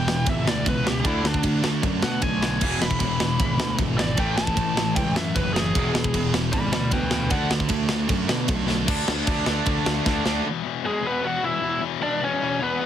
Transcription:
Already playing: E1 E2 B2 E3 G5
0.08 E2 B2, snare
0.26 G#1 E2 B2 E5, kick, ride
0.46 D2 E2 B2 D5, snare
0.65 C#2 E2 B2 B4, kick, ride
0.84 E2 B2 E3 G4, snare
0.89 E2
1.04 D2 D3 A3 D4 E4, kick, ride
1.23 D2 D3 A3 D4, snare
1.34 kick
1.43 D2 D3 A3, kick, ride
1.64 D3 A3, snare
1.82 F#2 D3 A3, kick, ride
2.02 B2 D3 A3 F#5, snare
2.22 B1 D3 A3 G#5, kick, ride
2.41 D3 A3 D4, snare
2.46 D3
2.61 E1 E2 B2 E3, kick, crash
2.81 E1 E2 B2 B5, snare
2.91 kick
3.00 E1 E2 B2 B5, kick, ride
3.19 E2 B2, snare
3.38 G#1 E2 B2, kick, ride
3.58 D2 E2 B2, snare
3.78 G#1 E2 B2, kick, ride
3.97 E2 B2 E3 D5, snare
4.17 A1 A2 E3 A3 G5, kick, ride
4.35 A1 A2 E3 A5, snare
4.47 kick
4.55 A1 A2 E3, kick, ride
4.74 A2 E3, snare
4.79 E3
4.93 C#2 A2 E3 G5, kick, ride
4.98 A2
5.14 F#2 A2 E3 E5, snare
5.34 F#1 A2 E3 B4, kick, ride
5.53 A2 E3 A3 G#4, snare
5.58 A2
5.74 E1 E2 B2 E3, kick, ride
5.94 E1 E2 B2, snare
6.04 kick
6.13 E1 E2 B2, kick, ride
6.32 E2 B2, snare
6.52 G#1 E2 B2 D5 B5, kick, ride
6.72 D2 E2 B2 D5 B5, snare
6.91 D2 E2 B2 B4 G5, kick, ride
7.11 E2 B2 E3 B4 G5, snare
7.15 E2
7.29 D2 D3 A3 D4 F#5, kick, ride
7.50 D2 D3 A3, snare
7.60 kick
7.69 D2 D3 A3, kick, ride
7.89 D3 A3, snare
8.08 F#2 D3 A3, kick, ride
8.28 B2 D3 A3, snare
8.48 B1 D3 A3, kick, ride
8.67 D3 A3 D4, snare
8.71 D3
8.86 D2 D3 A3 D4, kick, crash
9.08 D2, snare
9.25 D2 D3 A3 D4, kick, crash
9.45 D2 D3 A3 D4, snare
9.64 D2 D3 A3 D4, kick, crash
9.86 D2, snare
10.05 D2 D3 A3 D4, kick, snare
10.24 D2 D3 A3 D4, snare
10.43 E2 B2 E3
10.64 E2 B2 E3
10.83 E2 B2 E3 G#3 G#4
11.01 E2 B2 E3
11.07 B3 B4
11.22 E2 B2 E3 F#4
11.27 F#5
11.43 E2 B2 E3 E4 E5
11.61 E2 B2 E3
11.80 E2 B2 E3
12.00 E2 B2 E3 D4 D5
12.21 E2 B2 E3 C#4 C#5
12.41 E2 B2 E3
12.60 E2 B2 E3 B3 B4
12.79 E2 B2 E3

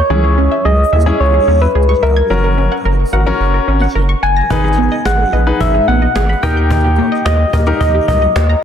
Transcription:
Already playing: C#5
0.10 C#2 E3 C#4 E4 G#4
0.24 G#4
0.38 C#4
0.51 E5
0.65 C#2 G#4 D#5
0.93 D#2 E4 G#4 E5
1.06 C#4 E4 G#4
1.20 C#2 C#5
1.34 G#4
1.48 D#2 C#4
1.62 B4 E5
1.75 C#2 G#4
1.89 C#6
2.03 C#2 A#4 E5
2.16 G#6
2.30 F#1 F#3 C#4 F#4 A#4
2.44 A#4
2.58 C#4
2.72 F#5
2.85 F#1 A#4
3.13 G#1 F#4 A#4 F#5
3.26 C#4 F#4 A#4
3.40 F#1
3.54 A#4
3.68 G#1 C#4
3.82 F#5
3.95 F#1 A#4
4.09 C#6
4.23 F#1 F#5 G#5
4.37 A#6
4.50 G#1 D#3 D#4 G#4 B4, cajon bass
4.64 G#4
4.78 B3
4.92 D#5
5.05 G#1 G#4 F#5, cajon slap
5.33 A#1 G#4 B4 D#5
5.47 D#4 G#4 B4
5.60 G#1 E5, cajon bass
5.74 G#4
5.88 A#1 B3 F#5
6.02 D#5
6.16 G#1 G#4, cajon slap
6.29 B5
6.43 D#2 D#4 G4 A#4 D#5 G5, cajon bass
6.57 G6
6.71 D#3, cajon bass
6.84 G4
6.98 A#3
7.12 D#5
7.25 D#2 G4 D#5, cajon slap
7.53 D#2 G4 A#4 D#5, cajon bass
7.67 D#4 G4 A#4
7.80 D#2 D#5, cajon bass
7.95 G4
8.08 C#2 A#3 D#5, cajon bass
8.22 D#5
8.36 D#2 G4, cajon slap
8.49 A#5

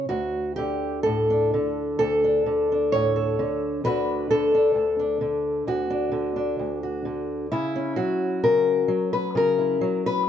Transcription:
0.09 D2 F#4
0.56 D3 G4
1.03 A2 A4
1.30 D4
1.54 D3
1.99 D2 A4
2.24 D4
2.46 D3
2.72 D4
2.92 A2 C#5
3.16 A4
3.39 D3
3.84 D2 D3 D4 F#4 B4
4.31 D3 A4
4.55 D4
4.75 D2
4.99 D4
5.21 D3
5.67 D2 F#4
5.90 D4
6.12 D3
6.36 D4
6.59 D2
6.83 F#4
7.05 D3
7.52 C#3 E4
7.76 C#4
7.96 F#3 F#4
8.44 C#3 A#4
8.88 F#3
9.13 B4
9.35 C#3 A#4
9.58 E4
9.81 F#3
10.06 B4

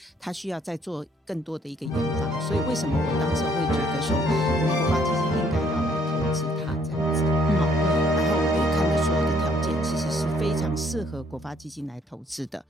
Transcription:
1.84 D#3 A#3 D#4
1.89 A#3 D#4 G4 A#4 G5
1.93 D#2 A#2 D#3 G3 A#3 G4 A#4
2.13 D#2 D#3
2.31 C5 D#5 C6
2.50 D#2 D#3 A#4 D#5 A#5
2.91 D#2 D#3 G3 A4 C5 A5
2.97 A#3
3.02 D4
3.06 G4 G5
3.10 D#2 D3 D4 G4 A#4
3.31 D#2 D3
3.68 D#2 D3 G4 A#4 G5
4.06 D#2 D#3 G3 A#4 D5 A#5
4.14 C4
4.18 F4
4.23 G4 C5
4.27 D#2 C3 F3 G3 A3 C4 F4 G4 A4 C5 A5
4.48 D#2 F3
4.67 D5 F5 D6
4.87 D#2 C3 C5 F5 C6
5.30 D#2 G3 F4 A4 F5
5.35 D#3
5.39 A#3
5.44 D#4
5.48 A#3 G4
5.52 D#2 D#3 A#3 D#4 G4 D#5
5.75 D#2 D#3
6.20 D#2 D#3
6.68 D#2 G3
6.92 D#2 D#3 G3 A#3 D#4 G4 D#5
6.96 D#3 G3
7.01 A#3
7.08 D#4
7.15 G4
7.21 D#5

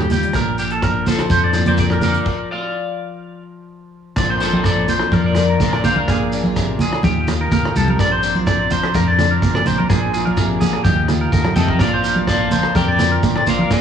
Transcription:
Already playing: D#2 D#3 G3 G4
0.10 F4 G4, closed hi-hat, low conga, shekere
0.23 closed hi-hat
0.33 A#1 A#2 A#4, kick, cross-stick, closed hi-hat, shekere
0.38 A#4
0.58 G4, closed hi-hat, shekere
0.70 A4, closed hi-hat
0.82 F3 D4 A#4, kick, cross-stick, closed hi-hat, shekere
1.06 F4 A4 C5, closed hi-hat, high conga, low conga, shekere
1.19 cross-stick, closed hi-hat
1.29 F2 C5, kick, closed hi-hat, shekere
1.44 D5
1.53 A#2 F4, cross-stick, closed hi-hat, shekere
1.66 A#4 C5 D5, closed hi-hat, high conga, low conga
1.78 D5, kick, closed hi-hat, shekere
1.82 A#4
1.90 A#4, cross-stick
2.01 D4 A#4 D5, closed hi-hat, low conga, shekere
2.14 closed hi-hat
2.26 kick, crash
2.51 D5 F5
4.16 A#1 A#2 F3 A#3 C4 D4 F4 D5, muted nylon-string guitar stroke, kick, cross-stick, crash, shekere
4.30 C5
4.40 F4 A4 C5, closed hi-hat, shekere
4.53 high conga
4.64 D5, kick, cross-stick, shekere
4.88 F3 C5, closed hi-hat, low conga, shekere
5.00 cross-stick
5.11 F2 A#4 D5, kick, high conga, shekere
5.26 D5
5.35 cross-stick, closed hi-hat, low conga, shekere
5.39 F4
5.50 A#4
5.60 A#1 A#2 A#4 D5, kick, low conga, shekere
5.73 D5, cross-stick
5.84 A#1 C5 D5 F5, closed hi-hat, low conga, shekere
5.96 A#4, high conga
6.08 A#1 A#2 A#3 G#4, kick, cross-stick, shekere
6.32 D4, closed hi-hat, shekere
6.44 F4, high conga
6.56 C3, kick, cross-stick, shekere
6.79 D3 G#4, closed hi-hat, low conga, shekere
6.92 cross-stick
7.02 D#2 D#4 F4 G4, muted nylon-string guitar stroke, kick, high conga, shekere
7.28 F4, cross-stick, closed hi-hat, low conga, shekere
7.41 A#4
7.51 D#2 A#4, kick, low conga, shekere
7.65 cross-stick
7.75 C2 G3 A4, closed hi-hat, low conga, shekere
7.88 A#4, high conga
7.99 A#1 C4 D4 A#4 D5, muted nylon-string guitar stroke, kick, cross-stick, shekere
8.12 C5
8.22 D4, closed hi-hat, shekere
8.35 F4, high conga
8.47 D5, kick, cross-stick, shekere
8.71 F3 C5, closed hi-hat, low conga, shekere
8.83 cross-stick
8.94 F2 A#4, kick, high conga, shekere
9.08 D5
9.19 D4, cross-stick, closed hi-hat, low conga, shekere
9.31 A#4
9.42 A#1 A#2, kick, low conga, shekere
9.55 D5, cross-stick
9.66 A#1 C5, closed hi-hat, low conga, shekere
9.78 A#4, high conga
9.90 A#1 A#2 A#3 G#4, kick, cross-stick, shekere
10.14 F4 G#4, closed hi-hat, shekere
10.25 A#4, high conga
10.37 C3, kick, cross-stick, shekere
10.61 D3 G#4, closed hi-hat, high conga, low conga, shekere
10.73 cross-stick
10.84 D#2 D#3 D#4 F4 G4, kick, high conga, shekere
11.08 F4, cross-stick, closed hi-hat, low conga, shekere
11.21 A#4
11.32 D#2 D3 A#4, kick, low conga, shekere
11.45 cross-stick, high conga
11.56 F2 C3 A4 D#5 G5, closed hi-hat, low conga, shekere
11.68 A#4, kick, high conga
11.79 A#1 A#2 F3 C4 D4 F4 A#4 D5 F5, kick, cross-stick, shekere
11.93 C5
12.04 F4, closed hi-hat, shekere
12.16 high conga
12.27 D5 F5 A5, kick, cross-stick, shekere
12.51 F3 C5, closed hi-hat, low conga, shekere
12.63 cross-stick
12.75 F2 A#4 D5 G5, kick, high conga, shekere
12.88 D5
12.99 F4, cross-stick, closed hi-hat, low conga, shekere
13.12 A#4
13.23 A#1 A#2, kick, low conga, shekere
13.36 D5, cross-stick
13.47 A#1 C5 D5 F5, closed hi-hat, low conga, shekere
13.59 A#4, high conga
13.71 A#1 A#2 A#3 D4 G#4 A#4 D5, kick, cross-stick, shekere

